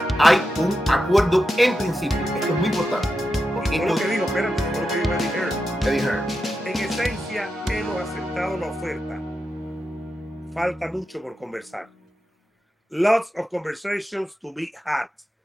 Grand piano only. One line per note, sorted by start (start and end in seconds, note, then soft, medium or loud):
0.00 0.24 F#3 loud
0.00 0.25 A#3 loud
0.00 0.25 D#4 loud
0.00 2.11 G#4 medium
0.00 0.26 A#4 loud
0.00 1.96 C#5 loud
0.24 0.50 F#3 medium
0.24 0.50 A#3 medium
0.24 0.50 D#4 medium
0.24 0.50 A#4 medium
0.55 0.81 F#3 medium
0.55 0.81 A#3 medium
0.55 0.81 D#4 medium
0.55 0.81 A#4 medium
0.86 1.11 F#3 medium
0.86 1.11 A#3 medium
0.86 1.12 D#4 medium
0.86 1.12 A#4 medium
1.64 1.79 F5 medium
1.64 1.79 A#5 medium
1.80 1.95 D#5 medium
1.80 1.95 G#5 medium
1.95 2.25 C#5 soft
1.95 2.25 F#5 medium
2.10 2.35 F3 loud
2.10 2.35 G#3 medium
2.10 2.36 C#4 loud
2.10 2.36 G#4 loud
2.41 2.66 F3 loud
2.41 2.66 G#3 loud
2.41 2.66 C#4 loud
2.41 2.67 F4 loud
2.72 2.97 F3 medium
2.72 2.97 G#3 medium
2.72 2.98 C#4 medium
2.72 2.98 G#4 medium
3.03 3.28 F3 medium
3.03 3.28 G#3 medium
3.03 3.29 C#4 medium
3.03 3.29 G#4 medium
3.34 3.59 F3 medium
3.34 3.59 G#3 medium
3.34 3.59 C#4 medium
3.34 3.60 G#4 medium
3.65 3.90 F3 medium
3.65 3.90 G#3 medium
3.65 3.90 C#4 medium
3.65 3.91 A#4 medium
3.96 4.21 F3 loud
3.96 4.21 G#3 medium
3.96 4.21 C#4 loud
3.96 4.22 G#4 loud
4.27 4.52 F3 medium
4.27 4.52 G#3 medium
4.27 4.52 C#4 medium
4.27 4.52 D#4 medium
4.58 4.83 F3 loud
4.58 4.83 G#3 medium
4.58 4.83 C#4 medium
4.58 4.83 B4 loud
4.89 5.14 F3 loud
4.89 5.14 G#3 loud
4.89 5.14 C#4 medium
4.89 5.14 G#4 loud
5.20 5.45 F3 medium
5.20 5.45 G#3 medium
5.20 5.45 C#4 medium
5.20 5.45 G#4 medium
5.51 5.76 F3 medium
5.51 5.76 G#3 medium
5.51 5.76 C#4 medium
5.51 5.76 G#4 medium
5.81 6.06 F3 medium
5.81 6.07 G#3 medium
5.81 6.07 C#4 medium
5.81 6.07 G#4 medium
6.44 6.59 G#4 soft
6.44 6.58 C#5 medium
6.60 6.74 A#4 medium
6.60 6.74 D#5 medium
6.75 6.90 B4 soft
6.75 6.89 F5 medium
6.90 7.20 D#5 soft
6.90 7.19 G#5 medium
7.03 7.21 F#3 medium
7.03 7.22 A#3 medium
7.03 7.23 D#4 medium
7.08 7.24 A#4 medium
7.64 10.97 F#3 medium
7.64 10.98 A#3 medium
7.64 10.99 D#4 medium
7.69 11.00 A#4 medium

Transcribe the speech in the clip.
hay un acuerdo en principio. Esto es muy importante. Porque y fue lo que dijo, espérate, fue lo que dijo Eddie Hearn. Eddie Hearn. En esencia, hemos aceptado la oferta. Falta mucho por conversar. Lots of conversations to be had.